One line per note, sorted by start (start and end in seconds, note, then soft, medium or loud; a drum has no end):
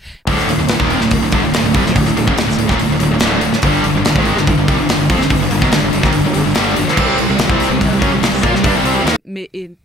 0.27 0.47 D1 medium
0.27 0.47 D2 medium
0.27 0.48 A2 medium
0.27 0.49 D3 loud
0.27 kick loud
0.27 open hi-hat medium
0.48 0.57 D1 medium
0.48 0.58 D2 medium
0.48 0.58 A2 medium
0.48 open hi-hat medium
0.58 0.68 D1 medium
0.58 0.68 D2 medium
0.58 0.69 A2 medium
0.69 0.79 D1 medium
0.69 0.80 D2 medium
0.69 0.80 A2 medium
0.69 snare loud
0.69 open hi-hat medium
0.80 1.00 D#1 medium
0.80 1.01 D#2 medium
0.80 1.01 A#2 medium
0.80 1.01 D#3 medium
0.80 kick loud
0.90 open hi-hat medium
1.00 1.11 D1 medium
1.00 1.12 D2 medium
1.00 1.12 A2 medium
1.00 snare soft
1.11 1.21 D1 medium
1.11 1.23 D2 medium
1.11 1.23 A2 medium
1.11 kick medium
1.11 open hi-hat medium
1.21 1.32 D1 medium
1.21 1.33 D2 medium
1.21 1.34 A2 medium
1.32 1.41 G1 medium
1.32 1.43 G2 medium
1.32 1.44 D3 medium
1.32 kick loud
1.32 open hi-hat medium
1.41 1.52 D1 medium
1.41 1.54 D2 medium
1.41 1.54 A2 medium
1.52 1.63 D1 medium
1.52 1.64 D2 medium
1.52 1.65 A2 medium
1.52 snare loud
1.52 open hi-hat medium
1.64 1.74 D1 medium
1.64 1.74 D2 medium
1.64 1.75 A2 medium
1.74 1.83 C2 medium
1.74 1.85 C3 medium
1.74 1.85 G3 medium
1.74 kick loud
1.74 open hi-hat medium
1.84 1.95 D1 medium
1.84 1.95 D2 medium
1.84 1.96 A2 medium
1.84 snare soft
1.96 2.05 D1 medium
1.96 2.05 D2 medium
1.96 2.06 A2 medium
1.96 kick medium
1.96 open hi-hat medium
2.05 2.15 D1 medium
2.05 2.15 D2 medium
2.05 2.16 A2 medium
2.16 2.26 D1 medium
2.16 2.26 D2 medium
2.16 2.27 A2 medium
2.16 open hi-hat medium
2.27 2.36 F#1 loud
2.27 2.35 F#2 medium
2.27 2.36 C#3 loud
2.27 kick loud
2.36 2.47 D1 medium
2.36 2.47 D2 medium
2.36 2.47 A2 medium
2.36 snare loud
2.36 open hi-hat medium
2.48 2.57 D1 medium
2.48 2.56 D2 medium
2.48 2.57 A2 medium
2.57 2.68 D1 medium
2.57 2.67 D2 medium
2.57 2.68 A2 medium
2.57 open hi-hat medium
2.68 2.79 D#1 loud
2.68 2.78 D#2 medium
2.68 2.79 A#2 loud
2.68 kick loud
2.68 snare soft
2.79 2.89 D1 medium
2.79 2.88 D2 medium
2.79 2.88 A2 medium
2.79 open hi-hat medium
2.89 3.00 D1 medium
2.89 2.98 D2 medium
2.89 2.99 A2 medium
2.99 3.10 D1 medium
2.99 3.10 D2 medium
2.99 3.11 A2 medium
2.99 open hi-hat medium
3.11 3.21 D1 medium
3.11 3.20 D2 medium
3.11 3.21 A2 medium
3.20 3.41 D1 medium
3.20 3.41 D2 medium
3.20 3.42 A2 loud
3.20 3.43 D3 loud
3.20 snare loud
3.20 open hi-hat medium
3.41 3.52 D1 medium
3.41 3.51 D2 medium
3.41 3.53 A2 medium
3.41 open hi-hat medium
3.52 muted distorted electric guitar stroke medium
3.52 muted fingered electric bass stroke soft
3.52 snare soft
3.62 3.83 G1 medium
3.62 3.84 G2 medium
3.62 3.84 D3 medium
3.62 3.85 G3 loud
3.62 kick loud
3.62 open hi-hat medium
3.84 3.93 G1 medium
3.84 3.94 G2 medium
3.84 3.95 D3 medium
3.84 open hi-hat medium
3.94 4.04 G1 medium
3.94 4.05 G2 medium
3.94 4.05 D3 medium
4.05 4.15 G1 medium
4.05 4.16 G2 medium
4.05 4.16 D3 medium
4.05 snare loud
4.05 open hi-hat medium
4.15 4.35 G#1 medium
4.15 4.36 G#2 medium
4.15 4.37 D#3 medium
4.15 4.37 G#3 medium
4.15 kick loud
4.25 open hi-hat medium
4.36 4.46 G1 medium
4.36 4.47 G2 medium
4.36 4.48 D3 medium
4.36 snare soft
4.47 4.57 G1 medium
4.47 4.57 G2 medium
4.47 4.56 D3 medium
4.47 kick medium
4.47 open hi-hat medium
4.58 4.67 G1 medium
4.58 4.68 G2 medium
4.58 4.68 D3 medium
4.68 4.78 C2 loud
4.68 4.78 C3 medium
4.68 4.78 G3 loud
4.68 kick loud
4.68 open hi-hat medium
4.78 4.89 G1 medium
4.78 4.88 G2 medium
4.78 4.89 D3 medium
4.89 4.97 G1 medium
4.89 4.99 G2 medium
4.89 4.99 D3 medium
4.89 snare loud
4.89 open hi-hat medium
4.98 5.08 G1 medium
4.98 5.10 G2 medium
4.98 5.09 D3 medium
5.09 5.18 F2 medium
5.09 5.19 F3 medium
5.09 5.20 C4 medium
5.09 kick loud
5.09 open hi-hat medium
5.19 5.29 G1 medium
5.19 5.28 G2 medium
5.19 5.29 D3 medium
5.19 snare soft
5.29 5.39 G1 medium
5.29 5.38 G2 medium
5.29 5.38 D3 medium
5.29 kick medium
5.29 open hi-hat medium
5.39 5.50 G1 medium
5.39 5.50 G2 medium
5.39 5.50 D3 medium
5.51 5.61 G1 medium
5.51 5.61 G2 medium
5.51 5.62 D3 medium
5.51 open hi-hat medium
5.61 5.72 B1 loud
5.61 5.71 B2 medium
5.61 5.70 F#3 loud
5.61 kick medium
5.71 5.82 G1 medium
5.71 5.79 G2 medium
5.71 5.79 D3 medium
5.71 snare loud
5.71 open hi-hat medium
5.80 5.93 G1 medium
5.80 5.90 G2 medium
5.80 5.90 D3 medium
5.85 5.93 G2 medium
5.85 5.94 D3 medium
5.91 6.03 G1 medium
5.91 6.01 G2 medium
5.91 6.02 D3 medium
5.91 open hi-hat medium
6.01 6.14 G#1 medium
6.01 6.11 G#2 medium
6.01 6.11 D#3 medium
6.01 kick loud
6.01 snare soft
6.05 6.15 G#2 medium
6.11 6.24 G1 medium
6.11 6.23 G2 medium
6.11 6.23 D3 medium
6.11 open hi-hat medium
6.16 6.25 G2 medium
6.16 6.25 D3 medium
6.24 6.34 G1 medium
6.24 6.32 G2 medium
6.24 6.33 D3 medium
6.33 6.45 G1 medium
6.33 6.43 G2 medium
6.33 6.44 D3 medium
6.33 open hi-hat medium
6.44 6.55 G1 medium
6.44 6.53 G2 medium
6.44 6.54 D3 medium
6.54 6.76 G1 medium
6.54 6.74 G2 medium
6.54 6.75 D3 medium
6.54 6.76 G3 loud
6.54 snare loud
6.54 open hi-hat medium
6.75 6.87 G1 medium
6.75 6.85 G2 medium
6.75 6.87 D3 medium
6.75 open hi-hat medium
6.87 muted distorted electric guitar stroke medium
6.87 muted fingered electric bass stroke soft
6.87 snare soft
6.96 7.17 C2 medium
6.96 7.16 C3 medium
6.96 7.16 G3 medium
6.96 7.18 C4 loud
6.96 kick loud
6.96 crash loud
7.17 7.28 C2 medium
7.17 7.27 C3 medium
7.17 7.27 G3 medium
7.17 open hi-hat medium
7.28 7.39 C2 medium
7.28 7.36 C3 medium
7.28 7.37 G3 medium
7.37 7.48 C2 medium
7.37 7.46 C3 medium
7.37 7.47 G3 medium
7.37 snare loud
7.37 open hi-hat medium
7.48 7.69 C2 medium
7.48 7.68 C3 medium
7.48 7.68 G3 medium
7.48 7.70 C4 medium
7.48 kick loud
7.60 open hi-hat medium
7.69 7.81 C2 medium
7.69 7.78 C3 medium
7.69 7.78 G3 medium
7.79 7.90 C2 medium
7.79 7.88 C3 medium
7.79 7.89 G3 medium
7.79 kick medium
7.79 open hi-hat medium
7.90 8.01 C2 medium
7.90 8.01 C3 medium
7.90 7.99 G3 medium
7.99 8.10 F#2 medium
7.99 8.10 F#3 medium
7.99 8.10 C#4 medium
7.99 kick loud
7.99 open hi-hat medium
8.04 8.12 C#4 medium
8.10 8.21 C2 medium
8.10 8.19 C3 medium
8.10 8.20 G3 medium
8.15 8.24 G3 medium
8.20 8.32 C2 medium
8.20 8.30 C3 medium
8.20 8.31 G3 medium
8.20 snare loud
8.20 open hi-hat medium
8.25 8.33 C3 medium
8.31 8.42 C2 medium
8.31 8.43 C3 medium
8.31 8.43 G3 medium
8.42 8.53 A#2 medium
8.42 8.52 A#3 medium
8.42 8.53 F4 medium
8.42 kick loud
8.42 open hi-hat medium
8.53 8.63 C2 medium
8.53 8.64 C3 medium
8.53 8.62 G3 medium
8.53 snare soft
8.63 8.73 G2 medium
8.63 8.73 G3 medium
8.63 8.73 D4 loud
8.63 kick loud
8.63 open hi-hat medium
8.73 8.82 C2 medium
8.73 8.83 C3 medium
8.73 8.84 G3 loud
8.83 9.03 C2 medium
8.83 9.05 C3 medium
8.83 9.05 G3 medium
8.83 9.05 C4 medium
8.83 open hi-hat medium
9.05 9.16 D#2 medium
9.05 9.16 D#3 medium
9.05 9.16 A#3 medium
9.05 9.16 D#4 medium
9.05 snare loud
9.05 open hi-hat medium